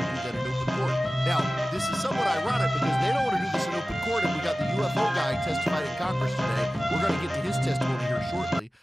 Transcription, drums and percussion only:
0.14 short guiro
0.32 bombo low, high conga, long guiro
0.67 bombo rim, high conga, short guiro
0.87 short guiro
1.04 bombo low, high conga, long guiro
1.39 bombo rim, high conga, short guiro
1.58 short guiro
1.75 bombo low, high conga, long guiro
1.93 bombo rim, high conga
2.10 bombo rim, high conga, short guiro
2.28 short guiro
2.46 bombo low, high conga, long guiro
2.82 bombo rim, high conga, short guiro
3.00 short guiro
3.18 bombo low, high conga, long guiro
3.35 high conga
3.53 bombo rim, high conga, short guiro
3.71 short guiro
3.88 bombo low, high conga, long guiro
4.24 bombo rim, high conga, short guiro
4.43 short guiro
4.60 bombo low, high conga, long guiro
4.77 bombo rim, high conga
4.95 bombo rim, high conga, short guiro
5.14 short guiro
5.31 bombo low, high conga, long guiro
5.49 high conga
5.66 bombo rim, high conga, short guiro
5.84 short guiro
6.03 bombo low, high conga, long guiro
6.21 bombo rim
6.38 bombo rim, high conga, short guiro
6.55 short guiro
6.74 bombo low, high conga, long guiro
6.91 high conga
7.09 bombo rim, high conga, short guiro
7.27 short guiro
7.44 bombo low, high conga, long guiro
7.63 high conga
7.80 bombo rim, high conga, short guiro
7.98 short guiro
8.17 bombo low, high conga, long guiro
8.34 high conga
8.52 bombo rim, high conga, short guiro

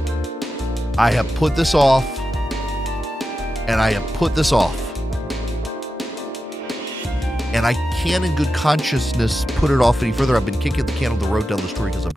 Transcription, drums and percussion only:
0.07 closed hi-hat
0.24 closed hi-hat
0.42 snare, closed hi-hat
0.59 open hi-hat
0.77 closed hi-hat
0.94 kick, closed hi-hat
1.12 snare, closed hi-hat
1.29 open hi-hat
1.46 kick, closed hi-hat
1.64 kick, closed hi-hat
1.81 snare, closed hi-hat
1.99 open hi-hat
2.16 closed hi-hat
2.34 kick, closed hi-hat
2.51 snare, closed hi-hat
2.68 open hi-hat
2.86 closed hi-hat
3.03 closed hi-hat
3.21 snare, closed hi-hat
3.38 open hi-hat
3.56 closed hi-hat
3.73 kick, closed hi-hat
3.91 snare, closed hi-hat
4.08 open hi-hat
4.25 kick, closed hi-hat
4.43 kick, closed hi-hat
4.60 snare, closed hi-hat
4.78 open hi-hat
4.95 closed hi-hat
5.13 kick, closed hi-hat
5.30 snare, closed hi-hat
5.48 open hi-hat
5.65 closed hi-hat
5.83 closed hi-hat
6.00 snare, closed hi-hat
6.17 open hi-hat
6.35 closed hi-hat
6.52 closed hi-hat
6.70 snare, closed hi-hat
6.87 open hi-hat
7.05 kick, closed hi-hat
7.22 kick, closed hi-hat
7.39 snare, closed hi-hat
7.57 open hi-hat
7.74 closed hi-hat
7.92 kick, closed hi-hat
8.09 snare, closed hi-hat
8.27 open hi-hat
8.44 closed hi-hat
8.61 closed hi-hat
8.79 snare, closed hi-hat
8.96 open hi-hat
9.14 closed hi-hat
9.31 kick, closed hi-hat
9.49 snare, closed hi-hat
9.66 open hi-hat
9.84 kick, closed hi-hat
10.01 kick, closed hi-hat
10.18 snare, closed hi-hat
10.36 open hi-hat
10.53 closed hi-hat
10.71 kick, closed hi-hat
10.88 snare, closed hi-hat
11.06 open hi-hat
11.23 closed hi-hat
11.41 closed hi-hat
11.58 snare, closed hi-hat
11.75 open hi-hat
11.93 closed hi-hat

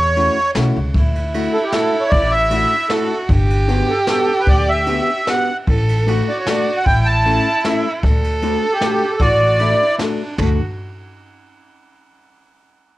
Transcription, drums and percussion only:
0.16 ride
0.55 snare, ride
0.94 kick, ride
1.16 ride
1.34 ride
1.73 snare, ride
2.12 kick, ride
2.50 ride
2.90 snare, ride
3.29 kick, ride
3.50 ride
3.68 ride
4.07 snare, ride
4.47 kick, ride
4.86 ride
5.27 snare, ride
5.67 kick, ride
5.89 ride
6.07 ride
6.46 snare, ride
6.86 kick, ride
7.25 ride
7.65 snare, ride
8.03 kick, ride
8.24 ride
8.42 ride
8.82 snare, ride
9.20 kick, ride
9.59 ride
9.99 snare, ride
10.38 kick, floor tom, china

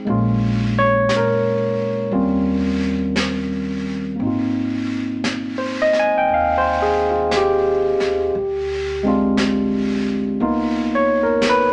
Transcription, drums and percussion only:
0.07 brush sweep
1.09 brush sweep, snare, hi-hat pedal
2.12 brush sweep
3.16 brush sweep, snare, hi-hat pedal
4.20 brush sweep
5.24 brush sweep, snare, hi-hat pedal
5.93 snare
6.27 brush sweep
7.31 brush sweep, snare, hi-hat pedal
8.00 snare
8.35 brush sweep
9.37 brush sweep, snare, hi-hat pedal
10.39 brush sweep
11.42 brush sweep, snare, hi-hat pedal

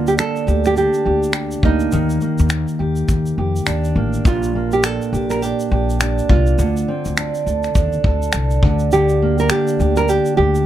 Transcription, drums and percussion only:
0.07 shaker
0.18 finger snap, shaker
0.36 shaker
0.48 shaker
0.65 finger snap, shaker
0.77 shaker
0.94 shaker
1.23 shaker
1.33 finger snap, shaker
1.51 shaker
1.63 kick
1.80 shaker
1.92 shaker
2.10 shaker
2.21 shaker
2.38 shaker
2.50 finger snap, shaker
2.68 shaker
2.96 shaker
3.09 kick, shaker
3.26 shaker
3.56 shaker
3.66 finger snap, shaker
3.84 shaker
4.13 shaker
4.25 kick, shaker
4.43 shaker
4.72 shaker
4.83 finger snap, shaker
5.02 shaker
5.14 shaker
5.30 finger snap, shaker
5.43 shaker
5.60 shaker
5.90 shaker
6.00 finger snap, shaker
6.18 shaker
6.29 kick
6.46 shaker
6.59 shaker
6.77 shaker
7.05 shaker
7.17 finger snap, shaker
7.35 shaker
7.47 shaker
7.63 finger snap, shaker
7.75 kick, shaker
7.92 shaker
8.04 kick
8.22 shaker
8.32 finger snap, shaker
8.50 shaker
8.63 kick
8.79 shaker
8.92 shaker
9.09 shaker
9.38 shaker
9.49 finger snap, shaker
9.68 shaker
9.80 shaker
9.96 finger snap, shaker
10.09 shaker
10.25 shaker
10.55 shaker

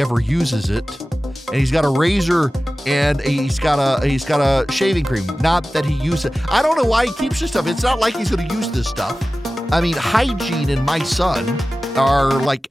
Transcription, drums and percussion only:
0.05 closed hi-hat
0.16 kick, closed hi-hat
0.29 closed hi-hat
0.40 open hi-hat
0.52 closed hi-hat
0.64 kick, closed hi-hat
0.76 closed hi-hat
0.88 open hi-hat, high woodblock
1.00 closed hi-hat
1.12 kick, closed hi-hat
1.24 closed hi-hat
1.35 open hi-hat
1.48 closed hi-hat, high woodblock
1.59 kick, closed hi-hat
1.71 closed hi-hat
1.83 open hi-hat
1.95 closed hi-hat, high woodblock
2.07 kick, closed hi-hat
2.19 closed hi-hat
2.31 open hi-hat, high woodblock
2.43 closed hi-hat
2.54 kick, closed hi-hat
2.67 closed hi-hat, high woodblock
2.78 open hi-hat
2.90 closed hi-hat
3.02 kick, closed hi-hat
3.14 closed hi-hat
3.26 open hi-hat
3.38 closed hi-hat
3.50 kick, closed hi-hat
3.62 closed hi-hat
3.73 open hi-hat
3.86 closed hi-hat
3.97 kick, closed hi-hat
4.10 closed hi-hat
4.21 open hi-hat
4.33 closed hi-hat
4.45 kick, closed hi-hat
4.57 closed hi-hat
4.69 open hi-hat, high woodblock
4.81 closed hi-hat
4.92 kick, closed hi-hat
5.05 closed hi-hat
5.16 open hi-hat
5.29 closed hi-hat, high woodblock
5.40 kick, closed hi-hat
5.52 closed hi-hat
5.64 open hi-hat
5.76 closed hi-hat, high woodblock
5.88 kick, closed hi-hat
6.00 closed hi-hat
6.12 kick, open hi-hat, high woodblock
6.24 closed hi-hat
6.35 kick, closed hi-hat
6.48 closed hi-hat, high woodblock
6.59 open hi-hat
6.71 closed hi-hat
6.83 kick, closed hi-hat
6.95 closed hi-hat
7.07 open hi-hat
7.19 closed hi-hat
7.31 kick, snare, closed hi-hat, cabasa
7.43 closed hi-hat, cabasa
7.55 open hi-hat, cabasa
7.67 snare, closed hi-hat, cabasa
7.78 kick, closed hi-hat, cabasa
7.91 closed hi-hat, cabasa
8.02 snare, open hi-hat, cabasa
8.14 closed hi-hat, cabasa
8.26 kick, snare, closed hi-hat, cabasa
8.38 closed hi-hat, cabasa
8.50 open hi-hat, cabasa, high woodblock
8.62 closed hi-hat, cabasa
8.74 kick, closed hi-hat, cabasa
8.86 closed hi-hat
8.97 snare, open hi-hat, cabasa
9.10 closed hi-hat, cabasa, high woodblock
9.21 kick, snare, closed hi-hat, cabasa
9.33 closed hi-hat, cabasa
9.45 open hi-hat, cabasa
9.57 closed hi-hat, cabasa, high woodblock
9.69 kick, closed hi-hat, cabasa
9.81 closed hi-hat, cabasa
9.93 snare, open hi-hat, cabasa, high woodblock
10.05 closed hi-hat, cabasa
10.16 kick, snare, closed hi-hat, cabasa
10.29 closed hi-hat, cabasa, high woodblock
10.40 open hi-hat, cabasa
10.52 snare, closed hi-hat, cabasa
10.64 kick, closed hi-hat, cabasa
10.76 closed hi-hat
10.88 snare, open hi-hat, cabasa
11.00 closed hi-hat, cabasa
11.12 kick, snare, closed hi-hat, cabasa
11.24 closed hi-hat, cabasa
11.35 snare, open hi-hat, cabasa
11.48 closed hi-hat, cabasa
11.59 kick, snare, closed hi-hat, cabasa
11.71 closed hi-hat, cabasa
11.83 snare, open hi-hat, cabasa
11.95 closed hi-hat, cabasa
12.07 kick, snare, closed hi-hat, cabasa
12.19 closed hi-hat, cabasa
12.31 snare, open hi-hat, cabasa, high woodblock

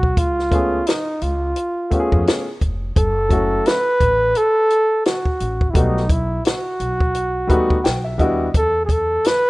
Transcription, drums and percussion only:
0.03 kick
0.17 kick, closed hi-hat
0.39 snare
0.52 kick, closed hi-hat
0.87 snare, closed hi-hat
1.21 closed hi-hat
1.56 closed hi-hat
1.92 kick, closed hi-hat
2.12 kick
2.27 snare, closed hi-hat
2.61 kick, closed hi-hat
2.96 kick, closed hi-hat
3.31 kick, closed hi-hat
3.66 snare, closed hi-hat
4.01 kick, closed hi-hat
4.35 closed hi-hat
4.70 closed hi-hat
5.05 snare, closed hi-hat
5.25 kick
5.40 closed hi-hat
5.61 kick
5.75 kick, closed hi-hat
5.97 snare
6.09 kick, closed hi-hat
6.45 snare, closed hi-hat
6.80 closed hi-hat
7.00 kick
7.15 closed hi-hat
7.50 kick, closed hi-hat
7.70 kick
7.85 snare, closed hi-hat
8.19 kick, closed hi-hat
8.54 kick, closed hi-hat
8.89 kick, closed hi-hat
9.24 snare, closed hi-hat

